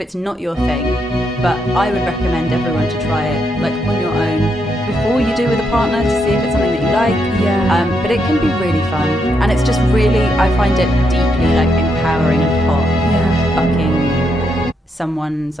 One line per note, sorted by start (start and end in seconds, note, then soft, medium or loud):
0.57 0.65 B1 soft
0.57 0.65 B2 soft
0.57 0.83 B3 soft
0.57 0.83 F#4 soft
0.57 0.83 D#5 soft
0.84 0.92 B1 soft
0.84 0.92 B2 soft
0.84 1.10 B3 soft
0.84 1.11 F#4 soft
0.84 1.11 D#5 soft
1.11 1.20 B1 soft
1.11 1.19 B2 soft
1.11 1.38 B3 soft
1.11 1.39 F#4 soft
1.11 1.38 D#5 soft
1.38 1.47 B1 soft
1.38 1.46 B2 soft
1.38 1.65 B3 soft
1.38 1.66 F#4 soft
1.38 1.66 D#5 soft
1.66 1.74 B1 soft
1.66 1.74 B2 soft
1.66 1.93 B3 soft
1.66 1.93 F#4 soft
1.66 1.93 D#5 soft
1.93 2.01 B1 soft
1.93 2.01 B2 soft
1.93 2.19 B3 soft
1.93 2.21 F#4 soft
1.93 2.19 D#5 soft
2.20 2.28 B1 soft
2.20 2.28 B2 soft
2.20 2.46 B3 soft
2.20 2.47 F#4 soft
2.20 2.47 D#5 soft
2.47 2.55 B1 soft
2.47 2.55 B2 soft
2.47 2.73 B3 soft
2.47 2.75 F#4 soft
2.47 2.75 D#5 soft
2.74 2.82 G#1 soft
2.74 2.83 G#2 soft
2.74 3.01 B3 soft
2.74 3.02 G#4 soft
2.74 3.01 D#5 soft
3.01 3.10 G#1 soft
3.01 3.09 G#2 soft
3.01 3.27 B3 soft
3.01 3.29 G#4 soft
3.01 3.29 D#5 soft
3.28 3.37 G#1 soft
3.28 3.37 G#2 soft
3.28 3.55 B3 soft
3.28 3.56 G#4 soft
3.28 3.57 D#5 soft
3.56 3.64 G#1 soft
3.56 3.65 G#2 soft
3.56 3.83 B3 soft
3.56 3.84 G#4 soft
3.56 3.83 D#5 soft
3.83 3.92 G#1 soft
3.83 3.91 G#2 soft
3.83 4.09 B3 soft
3.83 4.10 G#4 soft
3.83 4.11 D#5 soft
4.11 4.19 G#1 soft
4.11 4.19 G#2 soft
4.11 4.37 B3 soft
4.11 4.38 G#4 soft
4.11 4.38 D#5 soft
4.38 4.46 G#1 soft
4.38 4.46 G#2 soft
4.38 4.65 B3 soft
4.38 4.65 G#4 soft
4.38 4.66 D#5 soft
4.65 4.73 G#1 soft
4.65 4.73 G#2 soft
4.65 4.91 B3 soft
4.65 4.92 G#4 soft
4.65 4.92 D#5 soft
4.92 5.01 C#2 soft
4.92 5.00 C#3 soft
4.92 5.19 B3 soft
4.92 5.19 G#4 soft
4.92 5.19 E5 soft
5.19 5.28 C#2 soft
5.19 5.27 C#3 soft
5.19 5.46 B3 soft
5.19 5.46 G#4 soft
5.19 5.44 E5 soft
5.46 5.55 C#2 soft
5.46 5.54 C#3 soft
5.46 5.72 B3 soft
5.46 5.73 G#4 soft
5.46 5.72 E5 soft
5.73 5.82 C#2 soft
5.73 5.81 C#3 soft
5.73 6.00 B3 soft
5.73 6.00 G#4 soft
5.73 5.99 E5 soft
6.00 6.08 C#2 soft
6.00 6.08 C#3 soft
6.00 6.27 B3 soft
6.00 6.27 G#4 soft
6.00 6.26 E5 soft
6.27 6.35 C#2 soft
6.27 6.35 C#3 soft
6.27 6.54 B3 soft
6.27 6.54 G#4 soft
6.27 6.52 E5 soft
6.53 6.62 C#2 soft
6.53 6.62 C#3 soft
6.53 6.81 B3 soft
6.53 6.81 G#4 soft
6.53 6.79 E5 soft
6.80 6.89 C#2 soft
6.80 6.88 C#3 soft
6.80 7.08 B3 soft
6.80 7.08 G#4 soft
6.80 7.07 E5 soft
7.07 7.16 F#1 medium
7.07 7.15 F#2 medium
7.07 7.35 B3 soft
7.07 7.34 F#4 soft
7.07 7.34 C#5 soft
7.34 7.43 F#1 soft
7.34 7.42 F#2 soft
7.34 7.62 B3 soft
7.34 7.61 F#4 soft
7.34 7.61 C#5 soft
7.61 7.70 F#1 soft
7.61 7.69 F#2 soft
7.61 7.88 B3 soft
7.61 7.89 F#4 soft
7.61 7.88 C#5 soft
7.89 7.97 F#1 soft
7.89 7.97 F#2 soft
7.89 8.16 B3 soft
7.89 8.15 F#4 soft
7.89 8.15 C#5 soft
8.16 8.24 F#1 soft
8.16 8.24 F#2 soft
8.16 8.42 A#3 soft
8.16 8.43 F#4 soft
8.16 8.41 C#5 medium
8.42 8.52 F#1 soft
8.42 8.51 F#2 medium
8.42 8.69 A#3 soft
8.42 8.70 F#4 soft
8.42 8.69 C#5 soft
8.70 8.79 F#1 soft
8.70 8.78 F#2 soft
8.70 8.97 A#3 soft
8.70 8.96 F#4 medium
8.70 8.96 C#5 soft
8.97 9.06 F#1 medium
8.97 9.05 F#2 soft
8.97 9.24 A#3 soft
8.97 9.24 F#4 soft
8.97 9.24 C#5 soft
9.24 9.72 B1 medium
9.24 9.72 B2 medium
9.52 10.05 C#4 medium
9.52 10.04 F#4 soft
9.52 10.04 D#5 soft
9.78 10.26 B1 medium
9.78 10.26 B2 medium
10.05 10.58 C#4 medium
10.05 10.59 F#4 soft
10.05 10.57 D#5 soft
10.31 10.80 B1 medium
10.31 10.79 B2 medium
10.59 11.13 C#4 soft
10.59 11.13 F#4 soft
10.59 11.12 D#5 medium
10.85 11.34 B1 medium
10.85 11.33 B2 medium
11.13 11.40 C#4 soft
11.13 11.40 F#4 soft
11.13 11.39 D#5 soft
11.39 11.88 E1 medium
11.39 11.88 E2 medium
11.39 11.66 B3 soft
11.39 11.67 G#4 soft
11.39 11.66 E5 medium
11.67 12.20 B3 medium
11.67 12.21 G#4 soft
11.67 12.21 E5 soft
11.94 12.42 E1 medium
11.94 12.42 E2 medium
12.22 12.75 B3 soft
12.22 12.75 G#4 soft
12.22 12.74 E5 soft
12.48 12.96 E1 medium
12.48 12.96 E2 medium
12.75 13.28 B3 soft
12.75 13.28 G#4 soft
12.75 13.28 E5 soft
13.02 13.50 E1 medium
13.02 13.50 E2 medium
13.29 13.56 B3 medium
13.29 13.56 G#4 soft
13.29 13.56 E5 medium
13.56 14.04 F1 medium
13.56 14.04 F2 medium
13.84 14.37 B3 soft
13.84 14.37 G#4 soft
13.84 14.36 C#5 soft
14.10 14.58 F1 soft
14.10 14.58 F2 medium
14.38 14.73 B3 soft
14.38 14.73 G#4 soft
14.38 14.73 C#5 soft
14.65 14.73 F1 soft
14.65 14.73 F2 soft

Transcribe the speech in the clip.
it's not your thing, but I would recommend everyone to try it like on your own before you do with a partner to see if it's something that you like. Yeah. Um, but it can be really fun, and it's just really I find it deeply like empowering and hot yeah. fucking someone's